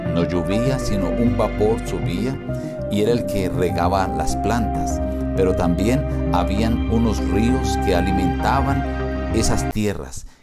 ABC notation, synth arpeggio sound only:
X:1
M:4/4
L:1/16
Q:1/4=99
K:Gdor
V:1 name="Synth arpeggio sound" clef=bass
=B,, D, G, G, D, B,, D, G, G,, =B, G,, G,, D, B,, G, G,, | [K:Cm] C,, E, C,, E, E,, G,, C, C, G,, F,, G,, C, C,, E, C,, E, | E,, G,, C, C, G,, F,, G,, C, C,, E, C,, E, E,, G,, C, C, | G,, F,, G,, C, C,, E, C,, E, E,, G,, C, C, G,, F,, G,, C, |]